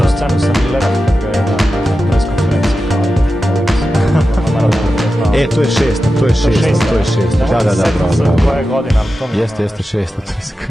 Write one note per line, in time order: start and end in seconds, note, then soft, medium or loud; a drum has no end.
0.03 0.27 G1 loud
0.03 0.10 F3 medium
0.03 8.34 F3 medium
0.03 8.34 A#3 medium
0.03 8.34 D4 medium
0.03 0.39 D4 medium
0.03 2.10 G4 medium
0.03 0.39 G4 medium
0.03 4.17 A#4 medium
0.03 0.39 A#4 medium
0.03 0.39 F5 loud
0.03 kick loud
0.03 closed hi-hat medium
0.16 closed hi-hat soft
0.29 0.41 G2 medium
0.29 0.41 A#3 loud
0.29 closed hi-hat medium
0.29 high conga medium
0.42 0.54 G2 loud
0.42 0.54 F3 medium
0.42 0.79 D4 medium
0.42 0.79 G4 medium
0.42 0.79 A#4 medium
0.42 0.79 D5 loud
0.42 closed hi-hat soft
0.55 0.79 G1 medium
0.55 0.62 F3 medium
0.55 kick loud
0.55 snare loud
0.55 clap medium
0.55 closed hi-hat medium
0.69 closed hi-hat soft
0.81 1.05 G2 loud
0.81 0.93 A#3 loud
0.81 1.31 D4 medium
0.81 1.31 G4 medium
0.81 1.31 A#4 medium
0.81 1.31 F5 loud
0.81 clap medium
0.81 closed hi-hat medium
0.95 1.06 F3 medium
0.95 closed hi-hat soft
1.08 1.19 G1 medium
1.08 1.15 F3 medium
1.08 kick loud
1.08 closed hi-hat medium
1.21 closed hi-hat soft
1.34 1.57 G2 medium
1.34 1.45 A#3 loud
1.34 1.48 D4 medium
1.34 1.48 G4 medium
1.34 1.48 A#4 medium
1.34 1.48 F5 medium
1.34 closed hi-hat medium
1.47 1.58 F3 medium
1.47 snare soft
1.47 closed hi-hat soft
1.60 1.72 G1 medium
1.60 1.67 F3 medium
1.60 kick loud
1.60 snare loud
1.60 clap medium
1.60 closed hi-hat medium
1.73 1.84 D4 medium
1.73 1.84 G4 medium
1.73 1.84 A#4 medium
1.73 1.84 F5 medium
1.73 closed hi-hat soft
1.86 1.98 G2 medium
1.86 1.97 A#3 medium
1.86 2.09 D4 medium
1.86 2.09 G4 medium
1.86 2.09 A#4 medium
1.86 2.09 G5 medium
1.86 closed hi-hat medium
1.86 high conga medium
1.99 2.11 G2 medium
1.99 2.11 F3 medium
1.99 closed hi-hat soft
2.12 2.35 G1 loud
2.12 2.19 F3 medium
2.12 2.48 D4 medium
2.12 4.19 F4 medium
2.12 2.48 G4 medium
2.12 2.48 A#4 medium
2.12 2.48 F5 loud
2.12 kick loud
2.12 closed hi-hat medium
2.25 closed hi-hat soft
2.38 2.50 G2 medium
2.38 2.50 A#3 loud
2.38 snare soft
2.38 closed hi-hat medium
2.38 high conga medium
2.51 2.63 G2 loud
2.51 2.63 F3 medium
2.51 2.87 D4 medium
2.51 2.87 G4 medium
2.51 2.87 A#4 medium
2.51 2.87 D5 loud
2.51 closed hi-hat soft
2.51 high conga medium
2.64 2.88 G1 medium
2.64 2.71 F3 medium
2.64 kick loud
2.64 snare loud
2.64 clap medium
2.64 closed hi-hat medium
2.77 closed hi-hat soft
2.90 3.13 G2 loud
2.90 3.02 A#3 loud
2.90 3.39 D4 loud
2.90 3.39 G4 medium
2.90 3.39 A#4 medium
2.90 3.39 F5 loud
2.90 closed hi-hat medium
3.03 3.15 F3 medium
3.03 closed hi-hat soft
3.16 3.28 G1 medium
3.16 3.23 F3 medium
3.16 kick loud
3.16 closed hi-hat medium
3.30 closed hi-hat soft
3.42 3.66 G2 medium
3.42 3.54 A#3 loud
3.42 3.57 D4 medium
3.42 3.57 G4 medium
3.42 3.57 A#4 medium
3.42 3.57 F5 loud
3.42 closed hi-hat medium
3.55 3.67 F3 medium
3.55 closed hi-hat soft
3.68 3.80 G1 medium
3.68 3.75 F3 medium
3.68 kick loud
3.68 snare loud
3.68 clap medium
3.68 closed hi-hat medium
3.82 3.93 D4 medium
3.82 3.93 G4 medium
3.82 3.93 A#4 medium
3.82 3.93 F5 loud
3.82 closed hi-hat soft
3.82 high conga medium
3.94 4.06 G2 medium
3.94 4.06 A#3 loud
3.94 4.18 D4 medium
3.94 4.18 G4 medium
3.94 4.18 A#4 medium
3.94 4.18 G5 medium
3.94 closed hi-hat medium
4.08 4.19 G2 medium
4.08 4.19 F3 medium
4.08 closed hi-hat soft
4.08 high conga medium
4.21 4.44 A#1 loud
4.21 8.34 A4 medium
4.21 6.27 A#4 medium
4.21 kick loud
4.21 closed hi-hat medium
4.34 closed hi-hat soft
4.47 4.58 A#2 medium
4.47 closed hi-hat medium
4.47 high conga medium
4.60 4.71 A#2 loud
4.60 closed hi-hat soft
4.73 4.96 A#1 medium
4.73 kick loud
4.73 snare loud
4.73 clap medium
4.73 closed hi-hat medium
4.86 closed hi-hat soft
4.99 5.22 A#2 loud
4.99 clap medium
4.99 closed hi-hat medium
5.12 closed hi-hat soft
5.25 5.37 A#1 medium
5.25 kick loud
5.25 closed hi-hat medium
5.38 closed hi-hat soft
5.51 5.74 A#2 medium
5.51 closed hi-hat medium
5.64 snare soft
5.64 closed hi-hat soft
5.77 5.89 A#1 medium
5.77 kick loud
5.77 snare loud
5.77 clap medium
5.77 closed hi-hat medium
5.90 closed hi-hat soft
6.03 6.15 A#2 medium
6.03 closed hi-hat medium
6.03 high conga medium
6.16 6.28 A#2 medium
6.16 closed hi-hat soft
6.29 6.53 A#1 loud
6.29 8.36 C5 medium
6.29 kick loud
6.29 closed hi-hat medium
6.42 closed hi-hat soft
6.55 6.67 A#2 medium
6.55 snare soft
6.55 closed hi-hat medium
6.55 high conga medium
6.68 6.80 A#2 loud
6.68 closed hi-hat soft
6.68 high conga medium
6.82 7.05 A#1 medium
6.82 kick loud
6.82 snare loud
6.82 clap medium
6.82 closed hi-hat medium
6.95 closed hi-hat soft
7.08 7.31 A#2 loud
7.08 closed hi-hat medium
7.21 closed hi-hat soft
7.34 7.45 A#1 medium
7.34 kick loud
7.34 closed hi-hat medium
7.47 closed hi-hat soft
7.60 7.83 A#2 medium
7.60 closed hi-hat medium
7.73 closed hi-hat soft
7.86 7.98 A#1 medium
7.86 kick loud
7.86 snare loud
7.86 clap medium
7.86 closed hi-hat medium
7.99 closed hi-hat soft
7.99 high conga medium
8.12 8.24 A#2 medium
8.12 closed hi-hat medium
8.25 8.37 A#2 loud
8.25 closed hi-hat soft
8.25 high conga medium
8.38 8.53 G1 loud
8.38 8.62 F3 medium
8.38 8.62 A#3 medium
8.38 8.62 D4 medium
8.38 8.62 G4 medium
8.38 8.62 A#4 medium
8.38 kick loud
8.38 snare medium
8.90 9.15 G1 medium
8.90 kick loud
8.90 crash medium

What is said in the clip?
onu scenu sa Millerom kad ga je na, na, na preskonferenciji kao ajde, pomeri se. Ma Maradona nije znao. E, to je šesta, to je šesta, to je šesta. Ne Da, da, se da, bravo, bravo. Koja je godina, ali to mi je Jeste, jeste šesta, to je se